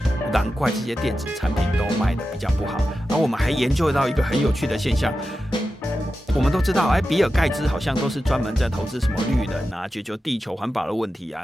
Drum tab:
HH |x-x-x-x-x-x-x-o-|x-x-x-xxxxx-x-o-|x-x-x-xxxxx-x-o-|x-x-x-xxxxx-x-o-|
SD |----o----o-oo---|----o----o--o---|----o----o--o---|----o----o--o---|
BD |o-o------ooo-o--|o-o---o-o--o-o--|o--------ooo-o--|o-o---o-o--o-o--|